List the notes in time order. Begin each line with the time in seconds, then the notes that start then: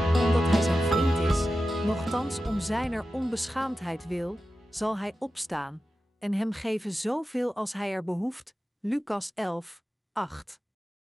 Already playing: E2 E3 G#3 B3 E4 G#4 B4 E5 B5 C#6
0.13 B3 E4 G#4, tambourine
0.52 E3 G#3 B3 E4 G#4, snare, tambourine
0.90 E2 B3 E4 G#4 E6, floor tom
1.28 G#3 B3 E4 G#4 D#6, kick, floor tom, tambourine
1.67 B3 E4 G#4, tambourine
1.88 floor tom
2.06 F#2 E3 G#3 B3 E4 G#4 E6, snare, tambourine
2.44 D#2 B3 E4 G#4 E6, kick, floor tom, tambourine
2.83 E2 E3 F#3 B3 E4 G#4 F#5, kick, floor tom, tambourine
3.22 B3 E4 G#4, tambourine
3.60 E3 F#3 B3 E4 F#4 G#4, snare, tambourine
3.99 B1 B3 E4 G#4, floor tom
4.37 F#3 B3 E4 G#4, tambourine
4.75 E2 B3 E4 F#4 G#4, kick, tambourine
4.95 floor tom
5.14 E3 F#3 B3 E4 G#4, snare, tambourine
5.52 D#2 B3 E4 F#4 G#4, kick, floor tom, tambourine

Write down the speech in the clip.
omdat hij zijn vriend is, nochtans om zijner onbeschaamdheid wil, zal hij opstaan en hem geven zoveel als hij er behoeft. Lucas 11, 8.